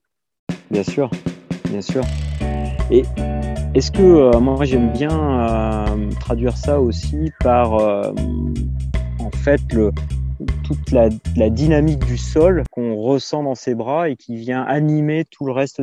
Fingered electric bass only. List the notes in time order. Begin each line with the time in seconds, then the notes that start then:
2.03 D2
2.41 C2
2.80 B1
3.18 C2
3.57 D2
3.96 C2
4.34 D2
4.73 D2
5.11 E2
5.49 C2
5.87 B1
6.27 B1
6.65 E2
7.03 D2
7.41 E2
8.18 D2
8.57 C2
8.95 B1
9.33 C2
9.72 D2
10.11 C2
10.49 D2
10.88 D2
11.26 E2
11.64 C2
12.02 B1
12.41 B1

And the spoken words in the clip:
bien sûr, bien sûr. Et est-ce que euh, moi, j'aime bien euh, traduire ça aussi par, euh, en fait, le, toute la, dynamique du sol qu'on ressent dans ses bras et qui vient animer tout le reste